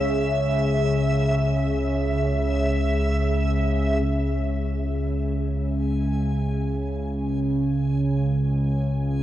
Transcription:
Already playing: C#2 C#3 C#4 G#4 C#5 E5
4.03 C#2 C#3 G#5

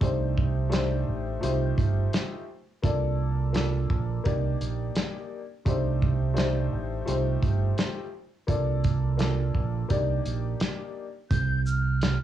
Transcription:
0.01 C2 A3 D4 D#4 G4 C5, kick, closed hi-hat
0.38 kick
0.70 A3 D4 D#4 G4 C5, closed hi-hat
0.74 snare
1.08 A1
1.41 C2 A3 D#4 F4 G4 C5, closed hi-hat
1.78 G1, kick, closed hi-hat
2.13 snare, closed hi-hat
2.82 C2 A#3 D4 F4 A4 D5, kick, closed hi-hat
3.53 A#3 D4 F4 A4 D5, snare, closed hi-hat
3.90 A#1, kick
4.24 C2 A#3 D4 D#4 G4 D5, kick, closed hi-hat
4.61 A#1, closed hi-hat
4.95 snare, closed hi-hat
5.65 C2 A3 D4 D#4 G4 C5, kick, closed hi-hat
6.02 kick
6.34 A3 D4 D#4 G4 C5, closed hi-hat
6.38 snare
6.73 A1
7.05 C2 A3 D#4 F4 G4 C5, closed hi-hat
7.43 G1, kick, closed hi-hat
7.78 snare, closed hi-hat
8.47 C2 A#3 D4 F4 A4 D5, kick, closed hi-hat
8.84 kick, closed hi-hat
9.17 A#3 D4 F4 A4 D5, snare, closed hi-hat
9.55 A#1, kick
9.88 C2 A#3 D4 D#4 G4 D5, kick, closed hi-hat
10.26 A#1, closed hi-hat
10.60 snare, closed hi-hat
11.30 C2 G6, kick, closed hi-hat
11.66 F6, shaker
12.01 snare, closed hi-hat

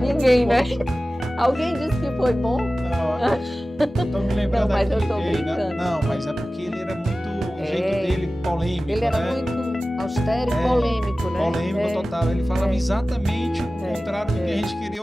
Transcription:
Already playing: B1 E3 G#3 B3 E4 G#4 E5
0.19 cajon slap, shaker
0.37 cajon slap
0.72 cajon slap
0.87 E2 E3 G#3 B3 G#4 G#5, cajon bass, cajon slap
1.20 F#5, cajon slap
1.55 E5, cajon slap
1.75 cajon slap
1.89 B1 E3 G#3 B3 G#4 D#5, cajon bass
2.26 cajon slap
2.59 E5
2.78 cajon slap
2.92 E2 E3 G#3 B3 D#4 G#4 G#5, cajon bass, cajon slap
3.28 cajon slap
3.62 cajon slap
3.79 cajon slap
3.95 B1 E3 G#3 B3 D#4 G#4, cajon bass
4.30 cajon slap
4.83 cajon slap
5.00 E2 E3 A3 C#4 E4 G#4 G#5, cajon bass, cajon slap
5.34 F#5, cajon slap
5.71 E5
5.86 cajon slap
6.02 E2 E3 A3 C#4 E4 G#4, cajon bass
6.06 D#5
6.37 cajon slap
6.73 E5
6.90 cajon slap
7.04 E2 E3 F#3 C#4 F#4 A4 F#5, cajon bass
7.42 cajon slap
7.76 E5
7.93 cajon slap
8.09 C#2 E3 F#3 C#4 F#4 A4, cajon bass, cajon slap
8.44 cajon slap
8.62 cajon bass
8.79 cajon slap
8.96 cajon slap
9.10 E2 E3 G#3 B3 G#4 E5, cajon bass, cajon slap, shaker
9.30 shaker
9.47 E5, cajon slap, shaker
9.63 shaker
9.75 E5
9.81 F#5, cajon slap, shaker
10.00 cajon slap
10.15 B1 E3 G#3 B3 D#4 G#4 G#5, cajon bass
10.48 B5, cajon slap, shaker
10.82 C#6
11.02 cajon slap, shaker
11.18 E2 E3 G#3 B3 D#4 G#4 B5, cajon bass, cajon slap, shaker
11.35 shaker
11.54 cajon slap, shaker
11.71 shaker
11.88 cajon slap, shaker
12.04 cajon slap
12.21 B1 E3 G#3 B3 D#4 G#4, cajon bass
12.55 cajon slap, shaker
13.08 cajon slap, shaker
13.24 E2 E3 A3 C#4 E4 G#4, cajon bass, cajon slap, shaker
13.29 G#5
13.44 shaker
13.59 cajon slap, shaker
13.79 shaker
13.94 E5, cajon slap, shaker
14.28 E2 E3 A3 C#4 E4 G#4, cajon bass
14.63 G#5, cajon slap, shaker

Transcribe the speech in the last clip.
ninguém, né? Alguém disse que foi bom? Não, eu tô me lembrando Não, mas eu aqui. tô brincando. não, mas é porque ele era muito. O É. jeito dele polêmico. Ele era né? muito austero e É, polêmico, né? Polêmico É, total. Ele falava é. exatamente o É, contrário do que é. a gente queria